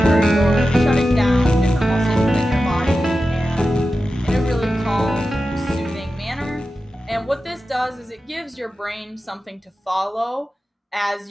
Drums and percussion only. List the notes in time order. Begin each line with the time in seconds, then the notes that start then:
0.04 high conga, short guiro
0.22 short guiro
0.39 high conga, long guiro
0.75 high conga, short guiro
0.93 short guiro
1.10 high conga, long guiro
1.45 high conga, low conga, short guiro
1.64 short guiro
1.81 high conga, long guiro
2.16 high conga, short guiro
2.34 short guiro
2.52 high conga, long guiro
2.88 high conga, short guiro
3.05 short guiro
3.22 high conga, long guiro
3.57 high conga, short guiro
3.75 low conga, short guiro
3.93 high conga, long guiro
4.28 high conga, low conga, short guiro
4.46 short guiro
4.63 high conga, long guiro
4.98 high conga, short guiro
5.16 short guiro
5.34 high conga, long guiro
5.69 high conga, short guiro
5.88 short guiro
6.05 high conga, long guiro
6.40 high conga, short guiro
6.58 short guiro
6.76 high conga, long guiro
7.11 high conga, low conga, short guiro
7.30 short guiro
7.46 high conga, long guiro
7.82 high conga, short guiro
7.99 short guiro
8.17 high conga, long guiro
8.52 high conga, short guiro
8.70 short guiro
8.87 high conga, long guiro
9.23 high conga, short guiro
9.41 short guiro
9.59 high conga, long guiro
9.95 high conga, low conga, short guiro
10.12 short guiro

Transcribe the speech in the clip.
where you're shutting down different muscles within your body and in a really calm, soothing manner. And what this does is it gives your brain something to follow as